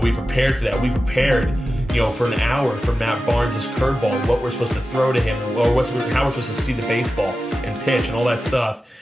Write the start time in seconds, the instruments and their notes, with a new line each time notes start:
Already playing: analog synth bass A#1
0.02 synth pluck C4 F4 G#4 F5, kick
0.26 analog synth bass F1
0.49 finger snap, kick
0.72 analog synth bass F1, synth pluck C4 F4 G#4 F5
0.96 kick, high tom
1.19 analog synth bass F1, mid tom
1.31 synth pluck C4 F4 G#4 F5
1.43 kick, mid tom
1.55 mid tom
1.66 analog synth bass F1, floor tom
1.78 floor tom
1.89 supersaw synth C#3 G#3 D#4 G#4, synth pluck C#4 D#4 G#4 D#5, kick, snare, crash
2.25 synth pluck C#4 D#4 G#4 D#5
2.37 kick, snare
2.83 kick, snare
3.07 synth pluck C#4 D#4 G#4 D#5
3.30 kick, snare
3.42 synth pluck C#4 D#4 G#4 D#5
3.77 supersaw synth C3 F4, synth pluck C4 F4 G#4 F5, kick, snare
4.12 synth pluck C4 F4 G#4 G5
4.24 kick, snare
4.71 kick, snare
4.94 synth pluck C4 F4 G#4 F5
5.18 kick, snare
5.29 synth pluck C4 F4 G#4 C5
5.64 supersaw synth D3 A#3 A#4, synth pluck D4 F4 A#4 F5, kick, snare, closed hi-hat
5.88 closed hi-hat
6.00 synth pluck D4 F4 A#4 F5
6.12 kick, snare, closed hi-hat
6.35 closed hi-hat
6.58 kick, snare, closed hi-hat
6.82 synth pluck D4 F4 A#4 F5, closed hi-hat
7.05 kick, snare, closed hi-hat
7.17 synth pluck D4 F4 A#4 F5
7.29 closed hi-hat
7.52 supersaw synth C3 G#3 G#4, synth pluck C4 F4 G#4 F5, kick, snare, closed hi-hat
7.76 closed hi-hat
7.87 synth pluck C4 F4 G#4 F5
7.99 kick, snare, closed hi-hat
8.23 closed hi-hat
8.46 kick, snare, closed hi-hat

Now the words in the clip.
we prepared for that. We prepared you know, for an hour for Matt Barnes' curveball and what we're supposed to throw to him or what's how we're supposed to see the baseball and pitch and all that stuff.